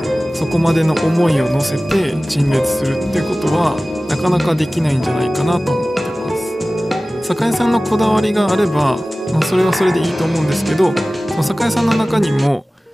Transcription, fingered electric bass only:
0.04 F1
0.97 G#1
1.59 G#1
2.08 D#2
2.53 F1
3.47 G#1
4.10 F1
4.27 D#2
4.58 F#1
5.03 F#1
5.97 A1
6.61 A1
7.08 E1
7.54 F#1
8.48 A1
9.27 E1
9.72 F#1
10.04 F1
10.97 G#1
11.59 G#1
12.08 D#2

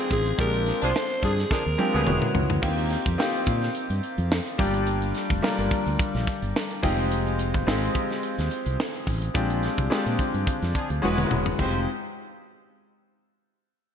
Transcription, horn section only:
0.82 F3 D4 G#4
1.23 F3 D4 G#4
1.51 F3 D4 G#4
1.94 C#3 B3 G#4
10.75 F3 D4 G#4
11.03 G#3 F#4 B4
11.60 G#3 G4 C5

